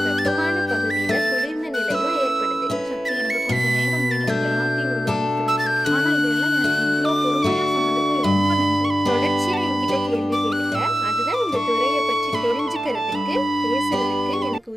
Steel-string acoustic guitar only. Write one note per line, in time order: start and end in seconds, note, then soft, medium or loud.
0.00 1.08 G2 medium
0.00 0.24 B3 soft
0.00 0.24 D4 soft
0.00 0.25 G4 soft
0.25 1.90 B3 soft
0.25 1.16 D4 soft
0.25 1.17 G4 soft
1.09 3.52 A3 medium
1.90 2.68 C#4 soft
1.90 2.69 E4 soft
1.90 2.71 B4 soft
2.70 3.56 C#4 soft
2.70 3.56 E4 soft
2.70 4.29 B4 medium
3.49 5.84 B2 medium
4.27 5.07 A3 medium
4.27 5.07 D4 medium
4.27 5.08 A4 medium
5.07 6.64 A3 medium
5.07 6.64 D4 medium
5.07 6.65 A4 medium
5.86 9.36 D3 medium
6.64 7.43 A3 medium
6.64 7.45 D4 soft
6.64 7.44 F#4 medium
7.44 8.32 A3 medium
7.44 9.05 D4 medium
7.44 8.33 F#4 medium
8.24 10.71 G2 medium
9.05 9.87 B3 soft
9.05 9.88 D4 medium
9.05 9.88 G4 soft
9.88 10.80 B3 soft
9.88 11.53 D4 soft
9.88 10.80 G4 medium
10.72 13.12 A2 soft
11.52 12.31 A3 soft
11.52 12.33 D4 soft
11.52 12.33 A4 soft
12.32 13.20 A3 soft
12.32 13.92 D4 soft
12.32 13.21 A4 soft
13.12 14.58 G2 medium
13.92 14.58 B3 soft
13.92 14.58 D4 soft
13.92 14.58 G4 soft